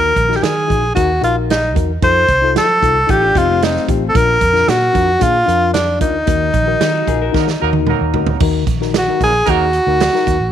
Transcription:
Already playing: D#2 D#3 D#4 F#4 A#4
0.16 A#1, kick, closed hi-hat
0.28 D#4 F#4 A#4, snare
0.36 G4
0.42 D#3 G#4, snare, closed hi-hat
0.67 A#1 D#4 F#4 G#4, kick, closed hi-hat
0.95 D#2 D#4 F#4 A#4, kick, closed hi-hat
1.21 A#1 D#4 F4 F#4 A#4, closed hi-hat
1.50 D#4, snare, closed hi-hat
1.74 E2 D#4 F#4 A#4, kick, closed hi-hat
2.02 F2 D#4 F4 A4 C5, kick, closed hi-hat
2.28 C2, kick, closed hi-hat
2.42 D#4 F4 A4
2.55 F3 A4, snare, closed hi-hat
2.81 C2 D#4 F4 A4, kick, closed hi-hat
3.07 A1 D#4 F4 G4 A4, kick, closed hi-hat
3.22 D4 F4
3.35 F1 C4 D#4 F4 G4, kick, closed hi-hat
3.49 A3 C4
3.62 D#4, snare, closed hi-hat
3.76 snare
3.87 A1 D#4 F4 G4, kick, closed hi-hat
4.09 A4
4.14 A#1 A#2 D4 F4 A#4, kick, closed hi-hat
4.41 F2, kick, closed hi-hat
4.53 D4 F4 A#4, snare
4.68 A#2 F#4, snare, closed hi-hat
4.93 F2 D4 F4 A#4, kick, closed hi-hat
5.20 A#2 D4 F4 G#4, kick, closed hi-hat
5.46 F2 D4 F4 A#4, closed hi-hat
5.74 D4, snare, closed hi-hat
6.00 D2 D4 D#4 F4 A#4, kick, closed hi-hat
6.26 D#2 D#3 D#4 F#4 A#4, kick, closed hi-hat
6.53 A#1, kick, closed hi-hat
6.66 D#4 F#4 A#4
6.81 D#3 D#4, snare, closed hi-hat
6.94 D#4 F#4
7.07 A#1 D#4 F4 F#4 G#4 A#4, kick, closed hi-hat
7.22 F#4 A#4
7.32 D#3 F#3 A#3 D#4 F#4 A#4, kick, snare
7.48 D#4, snare
7.60 D#2 F#3 A#3 D#4 F#4 A#4
7.73 high tom
7.87 F#3 A#3 D#4 A#4, mid tom
8.01 D#2
8.14 D2 D#4 F#4 A#4, floor tom
8.26 floor tom
8.40 D#2 D#3 D#4 F#4 A#4, kick, crash
8.67 A#1, kick, closed hi-hat
8.81 D#4 F#4 A#4, snare
8.94 F#4, snare, closed hi-hat
9.08 D#4 F#4 A#4
9.21 A#1 F#3 A#3 D#4 G#4 A#4, kick, closed hi-hat
9.46 D#2 F#3 A#3 D#4 F#4 G#4 A#4, kick, closed hi-hat
9.73 closed hi-hat
9.87 D2 D#4 F#4 A#4
10.00 snare, closed hi-hat
10.13 D#4 F#4 A#4, snare
10.27 D#2, kick, closed hi-hat
10.40 A1

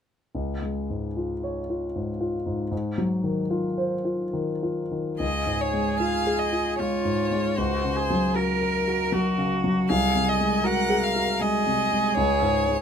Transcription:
0.35 C#2
0.62 G#3
0.90 G#2
1.17 F4
1.44 C#5
1.70 F4
1.95 G#2
2.21 F4
2.46 G#2
2.71 G#2
2.98 F#3
3.24 D#3
3.51 F4
3.78 C5
4.05 F4
4.33 D#3
4.63 F4
4.91 D#3
5.19 C#2 G#4 D#5
5.46 G#2
5.61 C#5
5.73 G#3
5.99 F4 F5
6.27 G#4
6.39 D#5
6.53 F4
6.79 G#3 F4 C#5
7.05 G#2
7.31 G#3
7.58 C#2 F#4 C5
7.85 C#3
7.96 G#4
8.10 F#3
8.35 F#4 A#4
8.61 A#4
8.88 F#4
9.12 F#3 F#4
9.38 C#3
9.64 F#3
9.89 C2 G#4 F5
10.15 C3
10.29 D#5
10.40 G#3
10.64 F#4 A#4 F#5
10.90 G#4
11.04 F5
11.16 F#4
11.40 G#3 G#4 D#5
11.67 C3
11.91 G#3
12.17 C#2 C#5
12.42 G#2
12.68 G#3

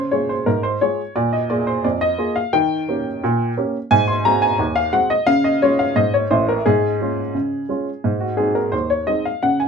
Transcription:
Already playing: C#3 C5
0.11 G#3 F4 G#4 C#5
0.29 C5
0.46 G#2 A#4
0.63 C5
0.81 G#3 F4 G#4 C#5
1.16 A#2 D5
1.33 D#5
1.50 A#3 F4 G#4 D5
1.67 C5
1.84 F2 D5
2.01 D#5
2.18 A#3 F4 G#4
2.36 F5
2.53 D#3 G5
2.89 A#3 C#4 G4
3.24 A#2
3.57 A#3 C#4 G4
3.91 G#2 G#5
4.08 C6
4.25 G#3 C4 F#4 A#5
4.42 G#5
4.59 D#2
4.76 F5
4.93 G#3 C4 F#4 F#5
5.10 D#5
5.27 C#3 F5
5.44 D#5
5.62 G#3 C#4 F4 C#5
5.79 F5
5.96 G#2 D#5
6.14 C#5
6.31 A1 A2 C5
6.49 A#4
6.66 G#2 G#4
7.01 G#3 C#4 F4
7.35 C#3
7.69 G#3 C#4 F4
8.04 G#2
8.20 F#4
8.37 G#3 C4 D#4 G#4
8.55 A#4
8.72 D#2 C5
8.90 C#5
9.07 G#3 C4 D#4 D#5
9.25 F5
9.43 C#3 F#5
9.60 G#5

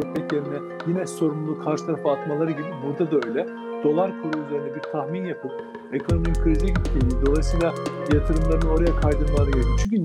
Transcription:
Already playing: F3 C4 F4 G#4 C5
0.04 F5
0.20 C5
0.29 G#4, percussion blips
0.45 F4
0.55 F4
0.70 C5
0.80 percussion blips
0.95 F5
1.05 F4
1.21 F4
1.30 F4
1.46 F4
1.55 F4
1.71 F4
1.81 F5
1.96 C5
2.06 A#3 G#4 C#5
2.21 A#4
2.31 A#4
2.47 D#5 F5
2.56 A#4 C#5
2.72 A#5
2.81 A#4
2.97 A#4
3.07 A#4
3.20 A#4 C6, percussion blips
3.32 A#4
3.43 C#5
3.48 A#4
3.57 A#5
3.73 F5
3.82 C#5
3.98 A#4
4.07 A#4
4.23 F5
4.33 A#4, percussion blips
4.48 A#5
4.58 A#4
4.74 A#4
4.83 A#4, percussion blips
4.99 A#4
5.08 A#4
5.24 A#4 C5
5.32 A#4
5.43 G#4
5.49 A#4 A#5
5.59 cross-stick
5.75 cross-stick
6.00 cross-stick
6.09 F1 F3 F4 G#4 C6, kick, closed hi-hat
6.25 C5, closed hi-hat, percussion blips
6.34 F4 G#4, closed hi-hat
6.50 F5
6.55 closed hi-hat
6.60 F4, closed hi-hat
6.66 C3, closed hi-hat
6.75 F4, kick, percussion blips
6.85 F4 A#4, snare, closed hi-hat
7.01 F4, kick, closed hi-hat
7.10 F4 C5, closed hi-hat
7.26 F4, closed hi-hat, percussion blips
7.35 C#5 F5, closed hi-hat
7.51 C5, closed hi-hat
7.61 G#4, closed hi-hat, percussion blips
7.76 F4, closed hi-hat
7.86 F4, snare, closed hi-hat
8.01 C5
8.06 closed hi-hat
8.11 F1 F4 D#5, kick, closed hi-hat, percussion blips
8.27 F5, closed hi-hat
8.33 F4 C#5, closed hi-hat
8.36 closed hi-hat
8.42 closed hi-hat
8.45 closed hi-hat
8.52 F4, closed hi-hat
8.61 F4, closed hi-hat, percussion blips
8.77 F4, closed hi-hat
8.87 F4, snare
9.02 F4, kick, closed hi-hat, percussion blips
9.12 C5 F5, closed hi-hat
9.27 C5, closed hi-hat
9.37 G#1 G#4 A#4, kick, closed hi-hat
9.53 F4, closed hi-hat, percussion blips
9.62 F4, closed hi-hat
9.78 C5, closed hi-hat

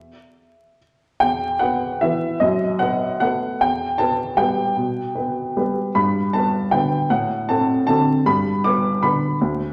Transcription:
Already playing: E5
1.20 E2 G5
1.59 B3 B4 F#5
2.01 E3 B3 B4 E5
2.40 F#2 D#5
2.79 B3 B4 F#5
3.20 A3 B3 B4 F#5
3.61 E2 G5
3.98 B3 B4 A5
4.37 G3 B3 B4 G5
4.76 B2
5.15 B3 B4
5.56 G3 B3 B4
5.95 G2 B5
6.33 B3 B4 A5
6.71 D3 B3 B4 G5
7.10 A2 F#5
7.49 C4 A4 A5
7.87 D3 C4 A4 A5
8.26 G2 B5
8.64 B3 B4 D6
9.03 D3 B3 B4 B5
9.41 D2

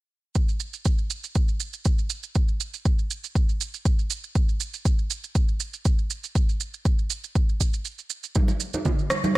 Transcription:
0.35 kick, shaker
0.49 shaker
0.60 shaker
0.73 shaker
0.85 kick, shaker
0.98 shaker
1.10 shaker
1.24 shaker
1.35 kick, shaker
1.48 shaker
1.60 shaker
1.73 shaker
1.85 kick, shaker
1.99 shaker
2.10 shaker
2.23 shaker
2.35 kick, shaker
2.48 shaker
2.60 shaker
2.74 shaker
2.85 kick, shaker
2.99 shaker
3.11 shaker
3.24 shaker
3.35 kick, shaker
3.49 shaker
3.61 shaker
3.74 shaker
3.85 kick, shaker
3.99 shaker
4.10 shaker
4.24 shaker
4.35 kick, shaker
4.49 shaker
4.60 shaker
4.74 shaker
4.85 kick, shaker
4.99 shaker
5.10 shaker
5.24 shaker
5.35 kick, shaker
5.48 shaker
5.60 shaker
5.73 shaker
5.85 kick, shaker
5.99 shaker
6.10 shaker
6.24 shaker
6.35 kick, shaker
6.49 shaker
6.60 shaker
6.74 shaker
6.85 kick, shaker
6.99 shaker
7.10 shaker
7.24 shaker
7.35 kick, shaker
7.49 shaker
7.60 kick, shaker
7.74 shaker
7.85 shaker
7.98 shaker
8.10 shaker
8.23 shaker
8.35 kick, high conga, shaker
8.48 muted conga, shaker
8.60 shaker
8.74 muted conga, high conga, shaker
8.85 kick, low conga, shaker
8.99 shaker
9.10 cross-stick, muted conga, shaker
9.24 high conga, shaker

